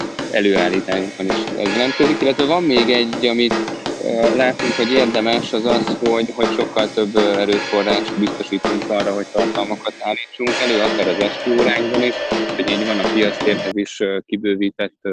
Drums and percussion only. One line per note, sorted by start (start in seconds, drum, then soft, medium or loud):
0.00 kick medium
0.19 kick loud
0.19 open hi-hat medium
0.55 snare loud
0.55 open hi-hat medium
0.74 kick medium
0.92 kick loud
0.92 open hi-hat medium
1.29 snare loud
1.29 open hi-hat medium
1.47 kick medium
1.66 kick loud
1.66 crash loud
2.02 snare loud
2.02 open hi-hat medium
2.21 kick medium
2.39 kick loud
2.39 open hi-hat medium
2.76 snare loud
2.76 open hi-hat medium
2.94 kick medium
3.13 kick loud
3.13 open hi-hat medium
3.50 snare loud
3.50 open hi-hat medium
3.68 kick medium
3.86 kick loud
3.86 open hi-hat medium
4.22 snare loud
4.22 open hi-hat medium
4.41 kick medium
4.59 kick loud
4.59 crash loud
4.96 snare loud
4.96 open hi-hat medium
5.14 kick medium
5.32 kick loud
5.32 open hi-hat medium
5.69 snare loud
5.69 open hi-hat medium
5.87 kick medium
6.06 kick loud
6.06 open hi-hat medium
6.42 snare loud
6.42 open hi-hat medium
6.61 kick medium
6.79 kick loud
6.79 open hi-hat medium
7.16 snare loud
7.16 open hi-hat medium
7.34 kick medium
7.52 kick loud
7.52 crash loud
7.89 snare loud
7.89 open hi-hat medium
8.08 kick medium
8.27 kick loud
8.27 open hi-hat medium
8.63 snare loud
8.63 open hi-hat medium
8.82 kick medium
9.00 kick loud
9.00 open hi-hat medium
9.37 snare loud
9.37 open hi-hat medium
9.55 kick medium
10.47 kick loud
10.47 crash loud
10.65 crash medium
10.84 snare loud
10.84 crash medium
11.02 kick medium
11.02 crash medium
11.21 kick loud
11.21 crash medium
11.40 crash medium
11.58 snare loud
11.58 crash loud
11.76 kick medium
11.76 crash medium
11.94 kick loud
11.94 crash medium
12.13 crash medium
12.31 snare loud
12.31 crash medium
12.49 kick medium
12.49 crash medium
12.68 kick loud
12.68 crash loud
12.85 crash medium
13.03 snare loud
13.03 crash medium
13.22 kick medium
13.22 crash medium
13.40 kick loud
13.40 crash loud
13.59 crash medium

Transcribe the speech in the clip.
előállításban is ez jelentkezik, illetve van még egy, amit látunk, hogy érdemes, az az, hogy, hogy sokkal több erőforrást biztosítunk arra, hogy tartalmakat állítsunk elő, akár az esti óránkban is, hogy így van a piasztérhez is kibővített